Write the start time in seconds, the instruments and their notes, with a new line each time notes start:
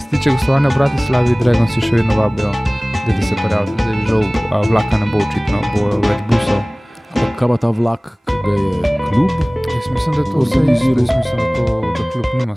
0.13 fingered electric bass G1, nylon-string guitar B3, clean electric guitar A4, closed hi-hat, muted conga, shekere
0.29 cross-stick, closed hi-hat, low agogo, shekere
0.42 clean electric guitar B4, kick, closed hi-hat, muted conga, high conga, shekere
0.56 fingered electric bass D2, clean electric guitar B4
0.70 cross-stick, closed hi-hat, low agogo, shekere
0.85 clean electric guitar G4, closed hi-hat
0.98 fingered electric bass G1, nylon-string guitar D4, clean electric guitar A4, kick, closed hi-hat, shekere
1.13 fingered electric bass G1, clean electric guitar B4, cross-stick, low agogo
1.26 fingered electric bass G1, closed hi-hat, high conga, shekere
1.41 fingered electric bass G1, nylon-string guitar E4, closed hi-hat, shekere
1.53 fingered electric bass A1, nylon-string guitar C4, clean electric guitar B4, kick, cross-stick, closed hi-hat, muted conga, low agogo, shekere
1.69 fingered electric bass F#1, clean electric guitar A4
1.82 nylon-string guitar E4, clean electric guitar B4, closed hi-hat, muted conga
1.97 clean electric guitar A4, closed hi-hat
2.10 fingered electric bass C2, nylon-string guitar C4, kick, cross-stick, closed hi-hat, high conga, low agogo, shekere
2.37 fingered electric bass C2, nylon-string guitar E4, clean electric guitar A4, closed hi-hat, muted conga, shekere
2.53 cross-stick, closed hi-hat, low agogo, shekere
2.65 clean electric guitar C5, kick, closed hi-hat, muted conga, shekere
2.82 fingered electric bass C2, clean electric guitar C5
2.93 cross-stick, closed hi-hat, high conga, low agogo, shekere
3.09 fingered electric bass F#2, clean electric guitar G4, closed hi-hat
3.22 nylon-string guitar D4, clean electric guitar A4, kick, closed hi-hat, high conga, shekere
3.37 clean electric guitar B4, cross-stick, low agogo
3.50 closed hi-hat, low conga, shekere
3.66 nylon-string guitar E4, closed hi-hat, shekere
3.78 fingered electric bass B1, nylon-string guitar B3, clean electric guitar B4, kick, cross-stick, closed hi-hat, muted conga, low agogo, shekere
3.93 fingered electric bass B1, clean electric guitar A4
4.06 nylon-string guitar D4, clean electric guitar B4, closed hi-hat, muted conga, shekere
4.22 clean electric guitar A4, closed hi-hat
4.34 fingered electric bass F1, nylon-string guitar B3, kick, cross-stick, closed hi-hat, high conga, low agogo, shekere
4.63 fingered electric bass B1, nylon-string guitar E4, clean electric guitar A4, closed hi-hat, muted conga, shekere
4.79 cross-stick, closed hi-hat, low agogo, shekere
4.91 clean electric guitar B4, kick, closed hi-hat, muted conga, high conga, shekere
5.06 fingered electric bass D2, clean electric guitar B4
5.20 cross-stick, closed hi-hat, low agogo, shekere
5.34 clean electric guitar G4, closed hi-hat
5.47 fingered electric bass B1, nylon-string guitar D4, clean electric guitar A4, kick, closed hi-hat, shekere
5.63 fingered electric bass B1, clean electric guitar B4, cross-stick, low agogo
5.75 fingered electric bass B1, closed hi-hat, high conga, shekere
5.91 fingered electric bass B1, nylon-string guitar E4, closed hi-hat, shekere
6.03 fingered electric bass C2, nylon-string guitar G3 C4 E4, clean electric guitar E4 G4 C5, kick, snare, high conga, low agogo, shekere
6.31 fingered electric bass C2, nylon-string guitar G3 C4 E4, clean electric guitar E4 G4 C5, kick, snare, high conga, low agogo, shekere
6.46 fingered electric bass C2, nylon-string guitar G3 C4 E4, clean electric guitar E4 G4 C5, kick, snare, high conga, low agogo, shekere
7.16 fingered electric bass C2, nylon-string guitar G3 C4 E4, clean electric guitar E4 G4 C5, kick, snare, high conga, low agogo, shekere
8.28 fingered electric bass G1, clean electric guitar B4, kick, cross-stick, closed hi-hat
8.44 clean electric guitar C5
8.56 fingered electric bass D2, clean electric guitar B4, closed hi-hat
8.72 fingered electric bass D2, closed hi-hat
8.84 clean electric guitar D5, kick, cross-stick, closed hi-hat
8.99 clean electric guitar B4
9.13 fingered electric bass E1, clean electric guitar B4, closed hi-hat
9.29 cross-stick, closed hi-hat
9.41 kick, closed hi-hat
9.56 clean electric guitar A4
9.68 clean electric guitar B4, cross-stick, closed hi-hat
9.84 fingered electric bass G1, closed hi-hat
9.96 clean electric guitar B4, kick, closed hi-hat
10.13 fingered electric bass E1, cross-stick
10.25 fingered electric bass G2, closed hi-hat
10.41 closed hi-hat
10.52 fingered electric bass A1, clean electric guitar C5, kick, cross-stick, closed hi-hat
10.68 clean electric guitar D5
10.81 clean electric guitar C5, closed hi-hat
10.98 fingered electric bass F#1, closed hi-hat
11.09 clean electric guitar E5, kick, cross-stick, closed hi-hat
11.25 clean electric guitar C5
11.38 fingered electric bass E2, clean electric guitar C5, closed hi-hat
11.54 fingered electric bass C2, cross-stick, closed hi-hat
11.67 kick, closed hi-hat
11.82 fingered electric bass E2, clean electric guitar B4
11.95 clean electric guitar C5, cross-stick, closed hi-hat
12.11 closed hi-hat
12.24 clean electric guitar C5, kick, closed hi-hat
12.40 cross-stick